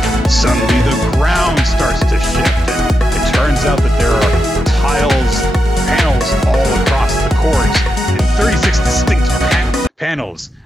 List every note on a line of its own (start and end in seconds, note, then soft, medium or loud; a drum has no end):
0.00 0.10 A1 loud
0.00 1.10 C#3 medium
0.00 4.62 E3 medium
0.00 0.11 A3 medium
0.00 1.12 B3 medium
0.00 2.86 E4 medium
0.00 0.18 A4 medium
0.00 0.18 F#5 loud
0.00 clap medium
0.00 open hi-hat loud
0.14 0.21 A1 medium
0.14 closed hi-hat medium
0.25 0.30 B3 medium
0.25 1.05 C#5 medium
0.25 1.05 A5 loud
0.25 kick loud
0.25 closed hi-hat soft
0.36 0.44 A3 medium
0.36 closed hi-hat soft
0.47 0.54 A1 loud
0.47 0.52 C#4 medium
0.47 kick medium
0.47 open hi-hat loud
0.58 0.65 A1 medium
0.58 0.66 A3 medium
0.58 closed hi-hat medium
0.69 0.74 D#4 medium
0.69 kick loud
0.69 clap loud
0.69 closed hi-hat soft
0.80 0.87 A2 medium
0.80 0.85 E3 medium
0.80 cross-stick medium
0.80 closed hi-hat soft
0.91 0.96 A3 medium
0.91 open hi-hat loud
1.02 1.09 A1 medium
1.02 1.10 A4 loud
1.02 closed hi-hat medium
1.13 4.63 B2 medium
1.13 4.63 G#3 medium
1.13 1.21 E4 medium
1.13 1.50 E5 medium
1.13 1.50 G#5 loud
1.13 kick loud
1.13 closed hi-hat medium
1.24 closed hi-hat soft
1.35 1.42 E1 medium
1.35 1.40 F#4 medium
1.35 open hi-hat loud
1.46 1.53 E1 medium
1.46 1.54 E4 medium
1.46 closed hi-hat soft
1.57 1.95 E5 medium
1.57 1.94 G#5 loud
1.57 kick loud
1.57 clap loud
1.57 closed hi-hat medium
1.68 1.75 E1 medium
1.68 1.74 F#4 medium
1.68 closed hi-hat soft
1.79 1.86 E1 loud
1.79 1.87 E4 medium
1.79 open hi-hat loud
1.90 1.97 E1 medium
1.90 closed hi-hat medium
2.01 2.07 F#4 medium
2.01 2.29 E5 medium
2.01 2.29 G#5 loud
2.01 kick loud
2.01 cross-stick medium
2.01 closed hi-hat medium
2.13 2.20 E4 medium
2.13 closed hi-hat soft
2.23 2.30 E1 loud
2.23 open hi-hat loud
2.34 2.41 E1 medium
2.34 2.40 F#4 medium
2.34 2.62 E5 medium
2.34 2.62 G#5 loud
2.34 closed hi-hat medium
2.46 2.53 E4 medium
2.46 kick loud
2.46 clap loud
2.46 closed hi-hat medium
2.57 2.64 E2 medium
2.57 closed hi-hat soft
2.67 2.73 F#4 medium
2.67 2.95 D#5 medium
2.67 2.95 F#5 loud
2.67 cross-stick medium
2.67 open hi-hat loud
2.79 2.86 E1 medium
2.79 2.86 E4 medium
2.79 closed hi-hat medium
2.90 4.64 D#3 medium
2.90 kick loud
2.90 closed hi-hat medium
3.01 3.06 F#4 medium
3.01 3.29 E5 medium
3.01 3.29 G#5 loud
3.01 cross-stick medium
3.01 closed hi-hat soft
3.12 3.19 E1 medium
3.12 3.20 E4 medium
3.12 open hi-hat loud
3.23 3.30 E1 medium
3.23 closed hi-hat medium
3.34 3.39 F#4 medium
3.34 3.71 D#5 medium
3.34 3.71 F#5 loud
3.34 kick loud
3.34 cross-stick medium
3.34 clap loud
3.34 closed hi-hat medium
3.45 3.52 E1 medium
3.45 3.53 E4 medium
3.45 closed hi-hat soft
3.56 3.63 E1 medium
3.56 open hi-hat loud
3.67 3.74 E1 medium
3.67 3.72 F#4 medium
3.67 closed hi-hat medium
3.78 3.86 E4 medium
3.78 4.57 G#4 medium
3.78 4.57 E5 loud
3.78 kick loud
3.78 closed hi-hat medium
3.89 closed hi-hat soft
4.00 4.07 E1 loud
4.00 4.05 F#4 medium
4.00 kick medium
4.00 open hi-hat loud
4.11 4.18 E1 medium
4.11 4.19 E4 medium
4.11 closed hi-hat medium
4.22 kick loud
4.22 clap loud
4.22 closed hi-hat soft
4.33 4.40 E2 medium
4.33 4.38 F#4 medium
4.33 cross-stick medium
4.33 closed hi-hat soft
4.44 4.52 E4 medium
4.44 open hi-hat loud
4.55 4.62 E1 medium
4.55 closed hi-hat medium
4.66 8.16 C#3 medium
4.66 9.87 F#3 medium
4.66 4.71 G#3 medium
4.66 8.16 A#3 medium
4.66 6.41 F#4 medium
4.66 5.03 A#4 medium
4.66 5.03 F#5 loud
4.66 kick loud
4.66 closed hi-hat medium
4.77 4.85 F#3 medium
4.77 closed hi-hat soft
4.88 4.95 F#1 medium
4.88 open hi-hat loud
4.99 5.06 F#1 medium
4.99 5.04 G#3 medium
4.99 closed hi-hat medium
5.10 5.18 F#3 medium
5.10 5.47 A#4 medium
5.10 5.48 F#5 loud
5.10 kick loud
5.10 clap loud
5.10 closed hi-hat medium
5.21 5.28 F#1 medium
5.21 closed hi-hat soft
5.32 5.39 F#1 loud
5.32 5.38 G#3 medium
5.32 open hi-hat loud
5.43 5.50 F#1 medium
5.43 5.51 F#3 medium
5.43 closed hi-hat medium
5.54 5.82 A#4 medium
5.54 5.82 F#5 loud
5.54 kick loud
5.54 cross-stick medium
5.54 closed hi-hat medium
5.65 5.71 G#3 medium
5.65 closed hi-hat soft
5.77 5.83 F#1 medium
5.77 5.84 F#3 medium
5.77 open hi-hat loud
5.88 5.94 F#1 medium
5.88 6.15 A#4 medium
5.88 6.15 F#5 loud
5.88 closed hi-hat medium
5.99 6.04 G#3 medium
5.99 kick loud
5.99 clap loud
5.99 closed hi-hat medium
6.10 6.17 F#2 medium
6.10 6.17 F#3 medium
6.10 closed hi-hat soft
6.21 6.49 C#5 medium
6.21 6.49 E5 loud
6.21 cross-stick medium
6.21 open hi-hat loud
6.32 6.39 F#1 medium
6.32 6.37 G#3 medium
6.32 closed hi-hat medium
6.43 6.50 F#3 medium
6.43 8.18 G#4 medium
6.43 kick loud
6.43 closed hi-hat medium
6.54 6.82 A#4 medium
6.54 6.82 F#5 loud
6.54 cross-stick medium
6.54 closed hi-hat soft
6.65 6.72 F#1 medium
6.65 6.70 G#3 medium
6.65 open hi-hat loud
6.76 6.83 F#1 medium
6.76 6.84 F#3 medium
6.76 closed hi-hat medium
6.87 7.24 E5 medium
6.87 7.24 G#5 loud
6.87 kick loud
6.87 cross-stick medium
6.87 clap loud
6.87 closed hi-hat medium
6.98 7.05 F#1 medium
6.98 7.03 G#3 medium
6.98 closed hi-hat soft
7.09 7.16 F#1 loud
7.09 7.17 F#3 medium
7.09 open hi-hat loud
7.20 7.27 F#1 medium
7.20 closed hi-hat medium
7.31 7.36 G#3 medium
7.31 8.10 F#5 medium
7.31 8.10 A#5 loud
7.31 kick loud
7.31 closed hi-hat medium
7.42 7.50 F#3 medium
7.42 closed hi-hat soft
7.53 7.60 F#1 loud
7.53 kick medium
7.53 open hi-hat loud
7.64 7.71 F#1 medium
7.64 7.69 G#3 medium
7.64 closed hi-hat medium
7.75 7.83 F#3 medium
7.75 kick loud
7.75 clap loud
7.75 closed hi-hat medium
7.86 7.93 F#1 medium
7.86 cross-stick medium
7.86 closed hi-hat soft
7.97 8.02 G#3 medium
7.97 open hi-hat loud
8.08 8.15 F#2 medium
8.08 8.16 F#3 medium
8.08 closed hi-hat medium
8.19 9.87 D#3 medium
8.19 8.27 B3 medium
8.19 9.87 B3 medium
8.19 9.87 F#4 medium
8.19 8.56 D#5 medium
8.19 8.56 F#5 loud
8.19 kick loud
8.19 closed hi-hat medium
8.19 crash medium
8.30 closed hi-hat soft
8.41 8.48 B1 loud
8.41 8.46 C#4 medium
8.41 open hi-hat loud
8.52 8.59 B1 medium
8.52 8.60 B3 medium
8.52 closed hi-hat medium
8.63 9.00 D#5 medium
8.63 9.01 F#5 loud
8.63 kick loud
8.63 clap loud
8.63 closed hi-hat medium
8.74 8.81 B1 medium
8.74 8.79 C#4 medium
8.74 closed hi-hat soft
8.85 8.92 B1 loud
8.85 8.93 B3 medium
8.85 open hi-hat loud
8.96 9.03 B1 medium
8.96 closed hi-hat medium
9.07 9.13 C#4 medium
9.07 9.35 D#5 medium
9.07 9.35 F#5 loud
9.07 kick loud
9.07 cross-stick medium
9.07 closed hi-hat medium
9.18 9.26 B3 medium
9.18 closed hi-hat soft
9.30 9.36 B1 loud
9.30 open hi-hat loud
9.40 9.47 B1 medium
9.40 9.46 C#4 medium
9.40 9.68 D#5 medium
9.40 9.68 F#5 loud
9.40 closed hi-hat medium
9.52 9.59 B3 medium
9.52 kick loud
9.52 clap loud
9.52 closed hi-hat medium
9.63 9.70 F#1 medium
9.63 closed hi-hat soft
9.74 9.79 C#4 medium
9.74 9.87 B4 medium
9.74 9.87 D#5 loud
9.74 cross-stick medium
9.74 open hi-hat loud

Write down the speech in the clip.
Suddenly, the ground starts to shift, and it turns out that there are tiles, panels all across the court in 36 distinct pa- panels.